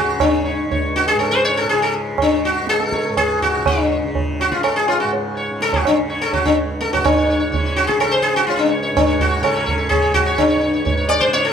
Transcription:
0.00 0.66 C#2 medium
0.00 1.14 G#2 medium
0.00 0.16 C#3 medium
0.00 0.21 F#4 medium
0.16 1.64 C#3 medium
0.20 0.97 D4 medium
0.20 tabla na loud
0.20 tabla ge medium
0.45 0.68 C#5 soft
0.66 2.60 C#2 medium
0.71 0.94 C#5 soft
0.71 tabla tin medium
0.71 tabla ge medium
0.96 1.07 F#4 medium
1.08 1.19 G#4 loud
1.15 3.09 G#2 medium
1.19 1.32 A4 medium
1.19 tabla na medium
1.31 1.43 C5 medium
1.45 1.57 C#5 medium
1.57 1.69 A4 medium
1.64 2.12 C#3 medium
1.68 1.82 G#4 medium
1.68 tabla tin medium
1.82 1.93 A4 medium
2.12 3.58 C#3 medium
2.18 2.45 D4 medium
2.18 tabla na medium
2.18 tabla ge medium
2.45 2.69 F#4 medium
2.60 4.52 C#2 medium
2.67 2.82 G#4 loud
2.67 tabla te medium
2.80 3.17 A4 loud
2.80 tabla te medium
2.92 3.15 C#5 soft
2.92 tabla ke medium
3.05 tabla te medium
3.09 5.03 G#2 medium
3.17 3.42 G#4 loud
3.17 tabla na medium
3.17 tabla ge medium
3.42 3.67 F#4 medium
3.42 tabla ge medium
3.58 4.04 C#3 medium
3.66 4.42 D4 medium
3.66 tabla na medium
3.66 tabla ge medium
4.04 5.50 C#3 medium
4.15 tabla tin medium
4.15 tabla ge medium
4.40 4.51 F#4 medium
4.40 tabla na medium
4.52 6.46 C#2 medium
4.52 4.63 F4 medium
4.52 tabla ke medium
4.63 4.74 A4 medium
4.63 tabla na medium
4.76 4.88 G#4 medium
4.88 5.00 F4 medium
4.88 tabla na medium
5.00 6.94 G#2 medium
5.00 5.11 F#4 medium
5.13 tabla tin medium
5.37 5.59 C#5 soft
5.50 6.00 C#3 medium
5.61 5.73 A4 loud
5.61 tabla te medium
5.73 5.85 F#4 medium
5.73 tabla tin medium
5.73 tabla ge medium
5.85 5.97 D4 medium
5.85 tabla na medium
5.85 tabla ge medium
6.00 7.51 C#3 medium
6.10 6.31 C#5 soft
6.22 6.33 A4 medium
6.22 tabla te medium
6.33 6.44 F#4 medium
6.33 tabla tin medium
6.33 tabla ge medium
6.45 8.46 C#2 medium
6.45 6.56 D4 medium
6.45 tabla na medium
6.45 tabla ge medium
6.81 6.93 A4 medium
6.81 tabla te medium
6.93 7.04 G#2 medium
6.93 7.05 F#4 medium
6.93 tabla tin medium
6.93 tabla ge medium
7.04 8.92 G#2 medium
7.04 7.73 D4 medium
7.04 7.16 C#5 soft
7.04 tabla na loud
7.04 tabla ge loud
7.18 7.29 C#5 soft
7.30 7.39 C#5 soft
7.40 7.51 C#5 soft
7.51 7.98 C#3 medium
7.51 7.64 C#5 soft
7.51 tabla tin medium
7.51 tabla ge medium
7.65 7.87 C#5 soft
7.76 7.87 F#4 medium
7.76 tabla na medium
7.87 8.00 G#4 medium
7.87 tabla ke medium
7.98 9.41 C#3 medium
7.98 8.13 A4 medium
7.98 tabla na medium
8.11 8.24 C5 medium
8.22 8.36 G#4 medium
8.36 8.46 F#4 loud
8.46 10.35 C#2 medium
8.46 8.55 F4 medium
8.46 tabla tin medium
8.56 8.70 D4 medium
8.56 8.60 F4 medium
8.69 8.81 C#5 soft
8.83 9.05 C#5 soft
8.92 10.83 G#2 medium
8.97 9.21 D4 medium
8.97 tabla na medium
8.97 tabla ge medium
9.07 9.29 C#5 soft
9.20 9.42 F#4 medium
9.20 tabla ge medium
9.30 9.53 C#5 soft
9.41 9.88 C#3 medium
9.41 9.89 A4 medium
9.41 tabla na medium
9.41 tabla ge medium
9.55 9.65 C#5 soft
9.66 9.77 C#5 soft
9.66 tabla ge medium
9.78 10.00 C#5 soft
9.88 11.28 C#3 medium
9.88 10.14 G#4 loud
9.88 tabla na medium
9.88 tabla ge medium
10.02 10.24 C#5 soft
10.14 10.36 F#4 loud
10.14 tabla ge medium
10.26 10.48 C#5 soft
10.35 11.52 C#2 medium
10.35 11.11 D4 medium
10.35 tabla na loud
10.35 tabla ge loud
10.49 10.60 C#5 soft
10.61 10.72 C#5 soft
10.73 10.84 C#5 soft
10.83 11.52 G#2 medium
10.83 10.96 C#5 soft
10.83 tabla tin medium
10.83 tabla ge medium
10.97 11.19 C#5 soft
11.09 11.21 D5 loud
11.09 tabla na medium
11.20 11.33 C5 loud
11.20 tabla ke medium
11.28 11.52 C#3 medium
11.33 11.45 C#5 loud
11.33 tabla te medium
11.45 11.52 A4 medium

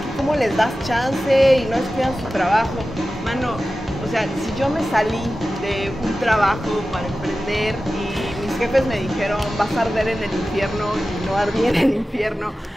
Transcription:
0.03 open hi-hat medium
0.19 kick loud
0.19 open hi-hat medium
0.34 kick medium
0.34 open hi-hat medium
0.50 snare loud
0.50 open hi-hat medium
0.66 open hi-hat medium
0.81 kick loud
0.81 open hi-hat medium
0.96 kick medium
0.96 open hi-hat medium
1.12 snare loud
1.12 open hi-hat medium
1.28 open hi-hat medium
1.42 kick loud
1.42 open hi-hat medium
1.58 kick medium
1.58 open hi-hat medium
1.73 snare loud
1.73 open hi-hat medium
1.89 open hi-hat medium
2.04 kick loud
2.04 open hi-hat medium
2.19 kick medium
2.19 open hi-hat medium
2.34 snare loud
2.34 open hi-hat medium
2.50 open hi-hat medium
2.65 kick loud
2.65 open hi-hat medium
2.80 kick medium
2.80 open hi-hat medium
2.96 snare loud
2.96 open hi-hat medium
3.11 open hi-hat soft
3.26 kick loud
3.26 open hi-hat medium
3.42 kick medium
3.42 open hi-hat medium
3.58 snare loud
3.58 open hi-hat medium
3.73 open hi-hat medium
3.88 kick loud
3.88 snare medium
4.04 snare medium
4.19 snare medium
4.35 snare medium
4.49 kick loud
4.49 open hi-hat medium
4.49 splash medium
4.63 kick medium
4.63 open hi-hat medium
4.79 snare loud
4.79 open hi-hat medium
4.94 open hi-hat medium
5.10 kick loud
5.10 open hi-hat medium
5.25 kick medium
5.25 open hi-hat medium
5.40 snare loud
5.40 open hi-hat medium
5.56 open hi-hat medium
5.71 kick loud
5.71 open hi-hat medium
5.87 kick medium
5.87 open hi-hat medium
6.02 snare loud
6.02 open hi-hat medium
6.17 open hi-hat medium
6.32 kick loud
6.32 open hi-hat medium
6.48 kick medium
6.48 open hi-hat medium
6.63 snare loud
6.63 open hi-hat medium
6.79 open hi-hat medium
6.93 kick loud
6.93 open hi-hat medium
7.08 kick medium
7.08 open hi-hat medium
7.24 snare loud
7.24 open hi-hat medium
7.40 open hi-hat medium
7.55 kick loud
7.55 open hi-hat medium
7.70 kick medium
7.70 open hi-hat medium
7.85 snare loud
7.85 open hi-hat medium
8.01 open hi-hat medium
8.16 kick loud
8.16 open hi-hat medium
8.32 kick medium
8.32 open hi-hat soft
8.47 snare loud
8.47 open hi-hat medium
8.63 open hi-hat medium
8.78 kick loud
8.78 open hi-hat medium
8.93 kick medium
8.93 open hi-hat medium
9.08 snare loud
9.08 open hi-hat medium
9.24 open hi-hat medium
9.39 kick loud
9.39 crash loud
9.39 crash medium
9.54 crash medium
9.70 snare loud
9.70 crash medium
9.85 kick medium
9.85 crash medium
10.01 kick medium
10.01 crash medium
10.17 crash medium
10.31 snare loud
10.31 crash medium
10.47 kick medium
10.47 crash medium
10.62 kick medium
10.62 crash medium
10.78 crash medium
10.93 snare loud
10.93 crash medium
11.08 kick medium
11.08 crash medium
11.24 kick loud
11.24 crash medium
11.40 crash medium
11.55 snare loud
11.55 crash medium

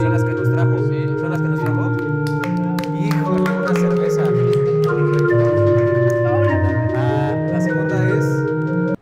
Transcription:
0.00 0.31 A#2 medium
0.00 1.58 D#4 soft
0.00 2.40 A#4 medium
0.39 0.73 B2 medium
0.80 1.14 C#3 medium
1.20 1.55 D#3 medium
1.61 1.96 A#2 medium
1.61 3.23 D4 soft
2.03 2.38 D3 medium
2.44 2.79 F3 medium
2.85 3.20 D#3 medium
3.27 3.61 F#3 medium
3.27 3.44 F#4 medium
3.47 3.65 A#4 medium
3.67 4.02 F3 medium
3.67 4.86 G#4 medium
4.08 4.25 D#3 medium
4.28 4.46 B2 medium
4.49 4.67 C#3 medium
4.67 4.86 D#3 medium
4.89 5.24 D3 medium
4.89 6.46 F4 soft
4.89 5.24 A#4 medium
5.30 5.48 A#2 medium
5.30 6.47 D5 loud
5.50 5.68 G#2 medium
5.69 5.87 A#2 medium
5.89 6.07 B2 medium
6.10 6.27 A#2 medium
6.29 6.47 G#2 medium
6.50 6.67 F#2 medium
6.50 8.95 D#4 soft
6.50 7.66 D#5 loud
6.71 6.88 A#2 medium
6.91 7.08 B2 medium
7.11 7.27 C#3 medium
7.31 7.47 D#3 medium
7.50 7.67 F3 medium
7.71 7.87 D#3 medium
7.71 8.04 B4 loud
7.90 8.07 B2 medium
8.11 8.44 C#3 medium
8.11 8.95 A#4 medium
8.49 8.66 D#3 medium
8.69 8.86 F3 medium
8.89 8.95 F#3 medium

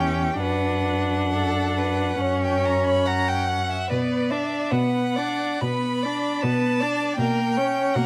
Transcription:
0.00 0.38 E2 soft
0.00 0.39 C#4 soft
0.00 0.41 G4 soft
0.00 0.40 G5 medium
0.41 2.18 F#2 soft
0.41 2.19 D4 soft
0.41 1.22 B4 soft
0.41 2.39 F#5 medium
1.33 1.79 A4 soft
1.77 2.22 B4 soft
2.21 3.67 F#2 soft
2.21 3.67 C#4 soft
2.21 3.07 C#5 soft
2.44 2.67 G5 soft
2.65 2.86 A#5 soft
2.86 3.09 B5 soft
3.06 3.89 F#5 soft
3.06 3.30 A#5 medium
3.28 3.50 G5 soft
3.49 3.70 F#5 soft
3.71 3.92 E5 soft
3.90 4.60 B2 soft
3.90 4.33 B3 soft
3.90 4.32 B4 soft
3.90 4.32 D5 soft
4.30 4.74 D4 soft
4.30 4.72 D5 soft
4.30 4.73 E5 soft
4.70 5.49 B2 soft
4.70 5.19 B3 soft
4.70 5.17 B4 soft
4.70 5.62 F#5 medium
5.15 5.63 D4 soft
5.15 5.62 D5 soft
5.61 6.31 B2 soft
5.61 6.07 B3 soft
5.61 6.04 B4 soft
5.61 6.42 B5 medium
6.03 6.45 D4 soft
6.03 6.44 D5 soft
6.41 7.07 B2 soft
6.41 6.84 B3 soft
6.41 6.82 B4 soft
6.41 7.17 A5 medium
6.80 7.19 D4 soft
6.80 7.18 D5 soft
7.17 7.83 B2 soft
7.17 7.60 A#3 soft
7.17 7.59 A#4 soft
7.17 7.95 G5 medium
7.57 7.98 C#4 soft
7.57 7.97 C#5 soft
7.93 8.06 B2 medium
7.93 8.06 A#3 soft
7.93 8.06 A#4 soft
7.93 8.06 F#5 medium

